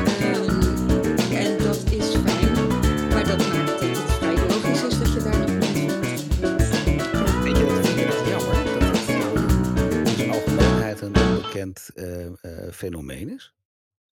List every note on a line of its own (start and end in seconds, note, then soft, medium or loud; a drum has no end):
0.00 2.80 A3 medium
0.00 7.23 C#4 medium
0.00 2.80 D#4 medium
0.05 muted hollow-body jazz guitar stroke soft
0.05 snare loud
0.05 shaker medium
0.20 0.31 B2 loud
0.20 0.44 F#3 medium
0.20 0.33 A3 medium
0.20 0.43 B3 medium
0.20 0.33 C#4 medium
0.20 0.33 D#4 medium
0.20 0.44 D#4 medium
0.20 0.43 B4 medium
0.20 closed hi-hat soft
0.20 shaker medium
0.33 0.50 D#4 medium
0.33 0.48 A4 medium
0.33 0.47 C#5 medium
0.33 closed hi-hat medium
0.33 shaker medium
0.48 0.59 A1 medium
0.48 0.60 B2 medium
0.48 0.60 F#3 medium
0.48 muted hollow-body jazz guitar stroke soft
0.48 closed hi-hat medium
0.48 shaker medium
0.62 0.97 B1 loud
0.62 0.75 B2 medium
0.62 0.75 F#3 medium
0.62 kick loud
0.62 closed hi-hat loud
0.62 shaker medium
0.76 closed hi-hat soft
0.76 shaker medium
0.89 1.03 C#4 medium
0.89 1.10 D#4 medium
0.89 1.03 D#4 medium
0.89 1.10 A4 medium
0.89 1.10 C#5 medium
0.89 kick medium
0.89 closed hi-hat medium
0.89 shaker medium
1.03 1.15 D#2 medium
1.03 closed hi-hat soft
1.03 shaker medium
1.16 1.31 B2 medium
1.16 1.31 F#3 medium
1.16 muted hollow-body jazz guitar stroke soft
1.16 muted slap bass stroke soft
1.16 snare loud
1.16 shaker medium
1.31 1.42 B2 medium
1.31 1.44 A3 medium
1.31 1.44 C#4 medium
1.31 1.44 D#4 medium
1.31 muted hollow-body jazz guitar stroke soft
1.31 closed hi-hat soft
1.31 shaker medium
1.44 1.51 C#4 soft
1.44 1.59 D#4 medium
1.44 1.51 D#4 soft
1.44 1.58 A4 medium
1.44 1.58 D#5 medium
1.44 closed hi-hat medium
1.44 shaker medium
1.58 1.70 C#2 medium
1.58 1.75 D#4 medium
1.58 1.74 A4 medium
1.58 1.74 C#5 medium
1.58 snare soft
1.58 closed hi-hat medium
1.58 shaker medium
1.73 1.86 B2 medium
1.73 1.86 F#3 soft
1.73 closed hi-hat medium
1.73 shaker medium
1.87 muted hollow-body jazz guitar stroke soft
1.87 kick loud
1.87 snare soft
1.87 closed hi-hat soft
1.87 shaker soft
1.99 2.14 A3 medium
1.99 2.14 C#4 medium
1.99 2.20 D#4 medium
1.99 2.14 D#4 medium
1.99 2.15 A4 medium
1.99 2.13 C#5 medium
1.99 muted slap bass stroke soft
1.99 open hi-hat medium
2.14 2.26 B1 medium
2.14 2.20 C#4 soft
2.14 2.20 D#4 soft
2.14 muted hollow-body jazz guitar stroke medium
2.14 kick medium
2.14 closed hi-hat medium
2.14 shaker medium
2.28 2.42 B2 medium
2.28 2.42 F#3 medium
2.28 2.58 A4 medium
2.28 muted hollow-body jazz guitar stroke soft
2.28 snare loud
2.28 shaker medium
2.42 2.54 D#2 medium
2.42 2.55 A3 medium
2.42 2.55 C#4 medium
2.42 2.55 D#4 medium
2.42 kick loud
2.42 closed hi-hat soft
2.42 shaker medium
2.55 2.68 C#2 medium
2.55 2.62 C#4 soft
2.55 2.72 D#4 medium
2.55 2.62 D#4 soft
2.55 2.70 A4 medium
2.55 2.70 C#5 medium
2.55 2.62 C#5 medium
2.55 snare soft
2.55 closed hi-hat medium
2.55 shaker medium
2.70 2.81 B1 medium
2.70 2.76 B4 medium
2.70 muted hollow-body jazz guitar stroke medium
2.70 closed hi-hat soft
2.70 shaker medium
2.83 3.19 D2 loud
2.83 2.97 D3 medium
2.83 7.24 F#3 medium
2.83 7.24 E4 medium
2.83 3.67 A4 loud
2.83 kick loud
2.83 closed hi-hat medium
2.83 shaker medium
2.98 closed hi-hat soft
2.98 shaker medium
3.11 3.25 C#4 medium
3.11 3.32 E4 medium
3.11 3.25 E4 medium
3.11 3.32 F#4 medium
3.11 3.33 C#5 loud
3.11 kick medium
3.11 closed hi-hat medium
3.11 shaker medium
3.25 3.37 E2 loud
3.25 3.34 A3 medium
3.25 3.34 D4 medium
3.25 3.34 F#4 medium
3.25 3.34 D5 loud
3.25 closed hi-hat medium
3.25 shaker medium
3.39 3.52 D3 medium
3.39 muted slap bass stroke soft
3.39 muted hollow-body jazz guitar stroke soft
3.39 snare loud
3.39 shaker medium
3.53 3.65 D3 loud
3.53 3.65 F#3 medium
3.53 3.65 A3 medium
3.53 3.65 C#4 medium
3.53 3.65 E4 medium
3.53 3.65 F#4 medium
3.53 3.65 C#5 medium
3.53 muted hollow-body jazz guitar stroke soft
3.53 closed hi-hat soft
3.53 shaker medium
3.66 3.76 F#3 medium
3.66 3.76 A3 medium
3.66 3.72 C#4 soft
3.66 3.72 E4 soft
3.66 3.81 E4 medium
3.66 3.76 E4 medium
3.66 3.81 F#4 medium
3.66 3.76 A4 medium
3.66 4.47 A4 medium
3.66 3.81 D5 medium
3.66 snare soft
3.66 closed hi-hat medium
3.66 shaker medium
3.81 3.93 B2 medium
3.81 3.97 E4 medium
3.81 3.97 F#4 medium
3.81 3.97 C#5 medium
3.81 snare soft
3.81 closed hi-hat medium
3.81 shaker medium
3.94 4.08 D3 medium
3.94 4.06 B3 medium
3.94 4.06 G#4 medium
3.94 4.06 B4 loud
3.94 closed hi-hat medium
3.94 shaker medium
4.08 4.17 F#3 medium
4.08 4.17 A3 medium
4.08 4.17 E4 medium
4.08 4.17 A4 medium
4.08 muted hollow-body jazz guitar stroke soft
4.08 kick loud
4.08 snare soft
4.08 closed hi-hat soft
4.08 shaker medium
4.21 4.35 F#3 medium
4.21 4.35 C#4 medium
4.21 4.43 E4 medium
4.21 4.35 E4 medium
4.21 4.36 F#4 medium
4.21 4.35 C#5 medium
4.21 muted slap bass stroke medium
4.21 closed hi-hat medium
4.36 4.48 A2 medium
4.36 4.44 F#3 medium
4.36 4.44 A3 medium
4.36 4.42 C#4 soft
4.36 4.44 E4 medium
4.36 4.42 E4 medium
4.36 4.44 A4 medium
4.36 muted hollow-body jazz guitar stroke soft
4.36 kick medium
4.36 closed hi-hat medium
4.36 shaker medium
4.49 muted hollow-body jazz guitar stroke soft
4.49 snare loud
4.49 shaker medium
4.63 4.76 D3 medium
4.63 4.77 F#3 medium
4.63 4.86 A3 loud
4.63 4.86 C#4 loud
4.63 4.77 C#4 medium
4.63 4.77 E4 medium
4.63 4.86 F#4 medium
4.63 4.86 C#5 loud
4.63 closed hi-hat soft
4.63 shaker medium
4.76 4.94 E4 medium
4.76 4.91 F#4 medium
4.76 4.91 C#5 medium
4.76 closed hi-hat medium
4.76 shaker medium
4.92 5.05 C#2 medium
4.92 5.04 D3 medium
4.92 muted hollow-body jazz guitar stroke soft
4.92 closed hi-hat medium
4.92 shaker soft
5.05 5.41 D2 loud
5.05 5.19 D3 medium
5.05 kick loud
5.05 closed hi-hat medium
5.05 shaker medium
5.19 closed hi-hat soft
5.19 shaker medium
5.32 5.47 C#4 medium
5.32 5.53 E4 medium
5.32 5.47 E4 medium
5.32 5.54 F#4 loud
5.32 5.54 C#5 medium
5.32 kick medium
5.32 closed hi-hat medium
5.32 shaker medium
5.47 5.59 F#2 loud
5.47 closed hi-hat medium
5.47 shaker medium
5.60 5.75 D3 medium
5.60 muted hollow-body jazz guitar stroke soft
5.60 muted slap bass stroke soft
5.60 snare loud
5.60 shaker medium
5.74 5.86 D3 medium
5.74 5.88 F#3 medium
5.74 5.88 C#4 medium
5.74 5.88 E4 medium
5.74 muted hollow-body jazz guitar stroke soft
5.74 closed hi-hat soft
5.74 shaker medium
5.87 5.95 C#4 soft
5.87 6.02 E4 medium
5.87 5.95 E4 soft
5.87 6.01 F#4 medium
5.87 6.01 D5 medium
5.87 closed hi-hat medium
5.87 shaker medium
6.02 6.14 B2 medium
6.02 6.19 E4 medium
6.02 6.18 F#4 medium
6.02 6.18 C#5 medium
6.02 snare soft
6.02 closed hi-hat medium
6.02 shaker medium
6.17 6.30 D3 medium
6.17 closed hi-hat medium
6.17 shaker medium
6.30 muted hollow-body jazz guitar stroke soft
6.30 kick medium
6.30 snare soft
6.30 closed hi-hat soft
6.30 shaker medium
6.42 6.57 F#3 medium
6.42 6.58 C#4 medium
6.42 6.64 E4 medium
6.42 6.58 E4 medium
6.42 6.57 F#4 medium
6.42 6.56 C#5 loud
6.42 muted slap bass stroke medium
6.42 closed hi-hat medium
6.57 6.70 A2 medium
6.57 6.64 C#4 soft
6.57 6.64 E4 soft
6.57 muted hollow-body jazz guitar stroke medium
6.57 kick loud
6.57 closed hi-hat medium
6.57 shaker medium
6.71 6.85 D3 medium
6.71 6.79 C#5 medium
6.71 muted hollow-body jazz guitar stroke soft
6.71 snare loud
6.71 shaker medium
6.86 6.98 D3 medium
6.86 6.99 F#3 medium
6.86 6.99 C#4 medium
6.86 6.99 E4 medium
6.86 muted hollow-body jazz guitar stroke soft
6.86 kick medium
6.86 closed hi-hat soft
6.86 shaker medium
6.99 7.06 C#4 soft
6.99 7.20 E4 medium
6.99 7.06 E4 soft
6.99 7.14 F#4 medium
6.99 7.12 C#5 medium
6.99 7.13 E5 loud
6.99 snare soft
6.99 closed hi-hat medium
6.99 shaker medium
7.13 7.25 A1 medium
7.13 7.26 D5 medium
7.13 muted hollow-body jazz guitar stroke medium
7.13 closed hi-hat medium
7.13 shaker medium
7.26 7.63 B1 loud
7.26 7.41 B2 medium
7.26 7.41 F#3 medium
7.26 11.56 A3 medium
7.26 11.56 C#4 medium
7.26 11.56 D#4 medium
7.26 8.08 B4 loud
7.26 kick loud
7.26 closed hi-hat medium
7.26 shaker medium
7.42 closed hi-hat soft
7.42 shaker medium
7.54 7.69 C#4 medium
7.54 7.75 D#4 medium
7.54 7.69 D#4 medium
7.54 7.76 A4 medium
7.54 7.76 C#5 medium
7.54 kick medium
7.54 closed hi-hat medium
7.54 shaker medium
7.69 7.81 F#2 loud
7.69 7.77 A3 medium
7.69 7.77 D#4 medium
7.69 7.77 F#4 medium
7.69 7.77 D#5 loud
7.69 closed hi-hat medium
7.69 shaker medium
7.82 7.96 B2 medium
7.82 7.96 F#3 medium
7.82 muted hollow-body jazz guitar stroke soft
7.82 muted slap bass stroke soft
7.82 snare loud
7.82 shaker medium
7.96 8.08 B2 loud
7.96 8.09 A3 medium
7.96 8.08 A3 medium
7.96 8.08 C#4 medium
7.96 8.09 C#4 medium
7.96 8.09 D#4 medium
7.96 8.08 F#4 medium
7.96 8.08 C#5 medium
7.96 muted hollow-body jazz guitar stroke medium
7.96 closed hi-hat soft
7.96 shaker medium
8.09 8.19 F#3 medium
8.09 8.20 A3 medium
8.09 8.16 C#4 soft
8.09 8.24 D#4 medium
8.09 8.16 D#4 soft
8.09 8.19 D#4 medium
8.09 8.23 A4 medium
8.09 8.20 A4 medium
8.09 8.89 B4 medium
8.09 8.24 D#5 medium
8.09 snare soft
8.09 closed hi-hat medium
8.09 shaker medium
8.24 8.36 A2 medium
8.24 8.40 D#4 medium
8.24 8.40 A4 medium
8.24 8.40 C#5 medium
8.24 snare soft
8.24 closed hi-hat soft
8.24 shaker medium
8.38 8.52 B2 medium
8.38 8.50 F#3 loud
8.38 8.52 F#3 medium
8.38 8.50 B3 medium
8.38 8.50 D#4 medium
8.38 8.50 B4 loud
8.38 closed hi-hat medium
8.38 shaker medium
8.52 8.61 F#3 medium
8.52 8.61 A3 medium
8.52 8.62 D#4 medium
8.52 8.61 A4 loud
8.52 muted hollow-body jazz guitar stroke soft
8.52 kick medium
8.52 snare soft
8.52 closed hi-hat soft
8.52 shaker soft
8.65 8.79 A3 medium
8.65 8.79 C#4 medium
8.65 8.86 D#4 medium
8.65 8.79 D#4 medium
8.65 8.80 A4 medium
8.65 8.79 C#5 loud
8.65 muted slap bass stroke soft
8.65 closed hi-hat medium
8.80 8.92 F#2 medium
8.80 8.89 F#3 medium
8.80 8.89 A3 medium
8.80 8.86 C#4 soft
8.80 8.86 D#4 soft
8.80 8.89 D#4 medium
8.80 8.89 A4 loud
8.80 muted hollow-body jazz guitar stroke soft
8.80 kick loud
8.80 closed hi-hat medium
8.80 shaker medium
8.94 snare loud
8.94 shaker medium
9.08 9.20 B2 loud
9.08 9.20 A3 medium
9.08 9.31 A3 loud
9.08 9.30 C#4 loud
9.08 9.20 C#4 medium
9.08 9.21 D#4 medium
9.08 9.30 F#4 medium
9.08 9.30 C#5 loud
9.08 muted hollow-body jazz guitar stroke soft
9.08 closed hi-hat soft
9.08 shaker medium
9.21 9.42 D#4 medium
9.21 9.35 A4 medium
9.21 9.34 C#5 medium
9.21 closed hi-hat medium
9.21 shaker medium
9.35 9.47 A1 medium
9.35 9.48 B2 medium
9.35 9.48 F#3 medium
9.35 muted hollow-body jazz guitar stroke soft
9.35 closed hi-hat soft
9.35 shaker medium
9.49 9.85 B1 loud
9.49 9.63 B2 medium
9.49 9.63 F#3 medium
9.49 kick loud
9.49 closed hi-hat medium
9.49 shaker medium
9.64 closed hi-hat soft
9.64 shaker medium
9.76 9.90 C#4 medium
9.76 9.97 D#4 medium
9.76 9.90 D#4 medium
9.76 9.98 A4 medium
9.76 9.98 C#5 medium
9.76 kick medium
9.76 closed hi-hat medium
9.76 shaker medium
9.91 10.02 D#2 loud
9.91 closed hi-hat soft
9.91 shaker medium
10.04 10.18 B2 medium
10.04 10.18 F#3 medium
10.04 muted slap bass stroke soft
10.04 muted hollow-body jazz guitar stroke medium
10.04 snare loud
10.04 shaker medium
10.19 10.30 B2 loud
10.19 10.31 A3 medium
10.19 10.31 C#4 medium
10.19 10.31 D#4 medium
10.19 muted hollow-body jazz guitar stroke soft
10.19 closed hi-hat soft
10.19 shaker medium
10.32 10.38 C#4 soft
10.32 10.47 D#4 medium
10.32 10.38 D#4 soft
10.32 10.46 A4 medium
10.32 10.47 D#5 medium
10.32 closed hi-hat medium
10.32 shaker medium
10.47 10.58 C#2 medium
10.47 10.59 D#4 medium
10.47 10.58 A4 medium
10.47 10.58 C#5 medium
10.47 snare soft
10.47 closed hi-hat soft
10.47 shaker medium
10.58 10.79 B1 medium
10.58 10.79 B2 medium
10.58 10.79 F#3 medium
10.58 10.74 A3 loud
10.58 10.74 C#4 medium
10.58 10.80 D#4 loud
10.58 10.73 F#4 loud
10.58 10.79 A4 medium
10.58 10.79 C#5 loud
10.58 10.74 C#5 loud
10.58 kick loud
10.58 snare loud
10.58 crash medium
11.14 11.35 B1 loud
11.14 11.35 B2 loud
11.14 11.35 F#3 loud
11.14 11.30 A3 loud
11.14 11.30 C#4 loud
11.14 11.34 D#4 loud
11.14 11.30 F#4 loud
11.14 11.23 F#4 medium
11.14 11.35 A4 loud
11.14 11.30 C#5 loud
11.14 11.35 C#5 loud
11.14 kick loud
11.14 snare loud
11.14 crash medium
11.44 11.49 A4 medium